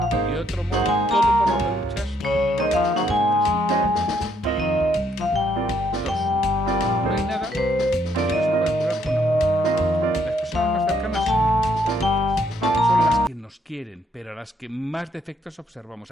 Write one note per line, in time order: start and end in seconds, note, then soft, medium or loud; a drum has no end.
0.00 0.10 A#1 medium
0.00 0.07 F5 medium
0.11 0.48 G#1 medium
0.11 0.32 A#3 medium
0.11 0.33 D#4 medium
0.11 0.33 G#4 medium
0.11 0.33 C5 medium
0.11 ride medium
0.49 0.85 F#1 medium
0.49 hi-hat pedal medium
0.49 ride medium
0.71 0.84 F#3 medium
0.71 1.20 A#3 medium
0.71 1.20 D#4 medium
0.71 1.21 G#4 medium
0.71 1.21 C5 medium
0.71 0.86 F#5 medium
0.71 snare medium
0.85 1.08 G#1 medium
0.85 1.07 G#3 medium
0.85 ride medium
0.89 1.09 G#5 medium
1.09 1.44 A#3 medium
1.09 1.45 A#5 loud
1.09 muted upright bass stroke soft
1.09 ride soft
1.22 1.59 C2 medium
1.22 hi-hat pedal medium
1.22 ride medium
1.45 1.94 C3 medium
1.45 1.60 G#3 medium
1.45 1.95 F4 medium
1.45 1.95 A#4 medium
1.45 1.95 C#5 medium
1.45 snare medium
1.50 1.61 G#5 medium
1.59 1.96 G#1 medium
1.59 ride medium
1.83 kick soft
1.97 2.33 C#2 medium
1.97 hi-hat pedal soft
1.97 ride medium
2.20 2.56 C#3 medium
2.20 kick medium
2.20 crash medium
2.25 2.57 C#5 medium
2.35 2.71 C2 medium
2.58 2.65 D#3 medium
2.58 2.93 A#3 medium
2.58 2.93 D#4 medium
2.58 2.93 G#4 medium
2.58 2.94 C5 medium
2.58 2.66 D#5 medium
2.58 ride soft
2.71 3.08 D#2 medium
2.71 2.94 F3 medium
2.71 2.94 F5 medium
2.71 hi-hat pedal medium
2.71 ride medium
2.83 snare soft
2.95 3.02 F#3 medium
2.95 3.43 A#3 medium
2.95 3.43 D#4 medium
2.95 3.44 G#4 medium
2.95 3.44 C5 medium
2.95 3.02 F#5 medium
2.95 snare soft
3.08 3.45 G#2 medium
3.08 4.17 G#3 medium
3.08 4.17 G#5 medium
3.08 ride medium
3.45 3.82 F2 medium
3.45 hi-hat pedal medium
3.45 ride medium
3.69 3.82 C#4 medium
3.69 3.82 F#4 medium
3.69 3.82 C5 medium
3.69 3.83 D#5 medium
3.69 snare soft
3.69 ride soft
3.82 3.96 F#2 medium
3.82 high tom soft
3.95 4.08 F2 soft
3.95 snare medium
4.08 4.20 D#2 medium
4.08 snare medium
4.20 4.57 G#2 medium
4.20 snare medium
4.20 hi-hat pedal medium
4.43 4.92 C4 medium
4.43 4.93 F4 medium
4.43 4.93 A#4 medium
4.43 4.93 D#5 medium
4.43 kick medium
4.43 crash medium
4.57 4.79 F2 medium
4.57 4.93 D#3 medium
4.57 4.93 D#5 medium
4.80 muted upright bass stroke soft
4.80 kick soft
4.94 5.31 C2 medium
4.94 hi-hat pedal soft
4.94 ride medium
5.17 5.25 F3 medium
5.17 5.27 F5 medium
5.17 ride medium
5.32 5.68 A1 medium
5.32 5.89 G3 medium
5.32 5.91 G5 medium
5.56 5.68 C4 medium
5.56 5.68 F4 medium
5.56 5.68 A#4 medium
5.56 5.69 D5 medium
5.68 6.05 G1 medium
5.68 hi-hat pedal soft
5.68 ride medium
5.92 6.05 C4 medium
5.92 6.05 F4 soft
5.92 6.06 A#4 soft
5.92 6.06 D5 medium
5.92 snare medium
6.06 6.42 F1 medium
6.06 7.38 G3 medium
6.06 7.39 G5 medium
6.06 ride medium
6.43 6.80 G1 medium
6.43 hi-hat pedal medium
6.43 ride medium
6.66 7.02 C4 medium
6.66 7.02 F4 medium
6.66 7.02 A#4 medium
6.66 7.02 D5 medium
6.66 snare soft
6.80 7.16 A#1 medium
6.80 snare soft
6.80 ride medium
7.04 7.17 A#3 medium
7.04 7.17 D#4 medium
7.04 7.17 A4 medium
7.04 7.18 C5 medium
7.04 kick soft
7.17 7.39 D#2 medium
7.17 hi-hat pedal soft
7.17 ride medium
7.30 snare soft
7.41 muted upright bass stroke soft
7.41 snare soft
7.49 7.53 B2 soft
7.49 7.56 B4 medium
7.54 7.91 C2 medium
7.54 7.89 C3 medium
7.54 7.91 C5 medium
7.54 ride medium
7.79 snare soft
7.92 8.29 F2 medium
7.92 hi-hat pedal medium
7.92 ride medium
8.05 snare soft
8.15 8.28 D3 medium
8.15 8.50 C4 medium
8.15 8.51 F4 medium
8.15 8.51 A#4 medium
8.15 8.51 D5 medium
8.15 snare soft
8.15 ride soft
8.19 8.32 D5 medium
8.28 8.66 G2 medium
8.28 8.86 D#3 medium
8.28 8.88 D#5 medium
8.28 ride medium
8.52 8.65 C4 medium
8.52 8.65 F4 medium
8.52 8.65 A#4 medium
8.52 8.66 D#5 medium
8.66 9.03 A2 medium
8.66 hi-hat pedal medium
8.66 ride medium
8.79 snare soft
8.90 snare soft
8.90 ride soft
9.03 9.40 A#2 medium
9.03 10.35 D#3 medium
9.03 10.36 D#5 medium
9.03 ride medium
9.41 9.77 G2 medium
9.41 hi-hat pedal soft
9.41 ride medium
9.64 9.99 C4 medium
9.64 9.99 F4 medium
9.64 10.00 A#4 medium
9.64 10.00 D#5 medium
9.64 snare soft
9.77 10.15 F2 medium
9.77 ride medium
10.02 10.14 C4 medium
10.02 10.14 F4 medium
10.02 10.15 A#4 medium
10.02 10.15 D5 medium
10.14 10.52 D#2 medium
10.14 hi-hat pedal medium
10.14 ride medium
10.38 ride soft
10.52 10.89 D2 medium
10.52 10.87 F3 medium
10.52 10.89 F5 medium
10.52 ride medium
10.89 11.26 C2 medium
10.89 11.11 D4 medium
10.89 11.11 G4 medium
10.89 11.11 C5 soft
10.89 11.11 D#5 medium
10.89 hi-hat pedal medium
10.89 ride medium
11.12 11.25 G3 medium
11.12 11.28 G5 medium
11.12 snare soft
11.26 11.63 A#1 medium
11.26 11.83 A3 medium
11.26 11.84 A5 medium
11.26 ride medium
11.63 12.00 A1 medium
11.63 hi-hat pedal soft
11.63 ride medium
11.75 snare soft
11.86 11.99 C4 medium
11.86 12.00 F4 medium
11.86 12.00 A#4 medium
11.86 12.00 D5 medium
11.86 snare soft
11.86 ride soft
12.00 12.36 G1 medium
12.00 12.35 G3 medium
12.00 12.36 G5 medium
12.00 ride medium
12.37 12.73 A1 medium
12.37 hi-hat pedal medium
12.37 ride medium
12.50 snare soft
12.61 12.67 A3 medium
12.61 12.74 C4 medium
12.61 12.74 F4 medium
12.61 12.75 A#4 medium
12.61 12.75 D5 medium
12.61 12.69 A5 medium
12.61 snare soft
12.74 13.11 A#1 medium
12.74 13.27 A#3 medium
12.74 13.27 A#5 medium
12.74 ride medium
12.87 snare soft
12.98 13.27 D#4 medium
12.98 13.27 A#4 medium
12.98 13.27 D5 medium
12.98 13.27 F5 medium
12.98 snare soft
13.11 13.27 C2 medium
13.11 hi-hat pedal soft
13.11 ride medium